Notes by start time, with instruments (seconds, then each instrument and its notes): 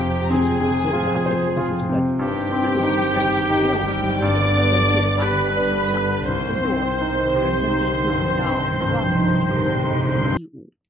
Already playing: double bass section F1, grand piano F2 C4 F4 C5, cello section F2, french horn section F3 C4, viola section G4, oboe G4, violin section G4 G5
0.00 grand piano C3
0.23 violin section A#5
0.30 french horn section F3 C4, grand piano C4, viola section G#4, oboe G#4, violin section G#4 G#5
0.61 grand piano C3
0.93 grand piano F4
1.26 grand piano C5
1.57 grand piano F4
1.89 grand piano C3
2.19 double bass section G1, grand piano G2, cello section G2, french horn section D#3 C4, viola section G4, oboe G4, violin section G4 G5
2.52 grand piano C4
2.83 grand piano D#4
3.17 grand piano G4
3.50 grand piano D#4
3.87 grand piano G3
4.22 grand piano G2, french horn section D3 B3, viola section D5, violin section D5 D6, oboe D5
4.57 grand piano B3
4.88 grand piano D4
5.22 french horn section D3 B3, grand piano G4, oboe B4, viola section B4, violin section B4 B5
5.57 grand piano D4
5.92 grand piano D3
6.26 double bass section C2, grand piano C2, cello section C3, french horn section D#3 C4, oboe C5, viola section C5, violin section C5 C6
6.44 timpani C3
6.61 timpani C3
6.65 grand piano C4
6.69 timpani C3
6.86 timpani C3
6.94 timpani C3
7.01 timpani C3, grand piano D#4
7.11 timpani C3
7.27 timpani C3
7.35 timpani C3, cello section C3, grand piano G4
7.58 timpani C3
7.70 grand piano D#4
7.75 timpani C3
7.83 timpani C3
7.90 timpani C3, cello section D3
7.99 timpani C3
8.07 grand piano G2, timpani C3
8.24 timpani C3
8.32 timpani C3
8.39 timpani C3
8.44 timpani C3, cello section D#3, grand piano C4
8.55 timpani C3
8.64 timpani C3
8.72 timpani C3
8.80 grand piano G2, timpani C3
8.89 timpani C3
8.97 timpani C3, cello section F3
9.04 timpani C3
9.12 timpani C3, grand piano D#4
9.20 timpani C3
9.28 timpani C3
9.36 timpani C3
9.44 timpani C3
9.51 timpani C3, cello section D#3, grand piano G4
9.60 timpani C3
9.69 timpani C3
9.76 timpani C3
9.84 timpani C3, grand piano D#4
9.92 timpani C3
10.00 timpani C3
10.06 timpani C3, cello section D3, french horn section C4, oboe C5, violin section C6
10.16 timpani C3
10.24 grand piano G2, timpani C3
10.32 timpani C3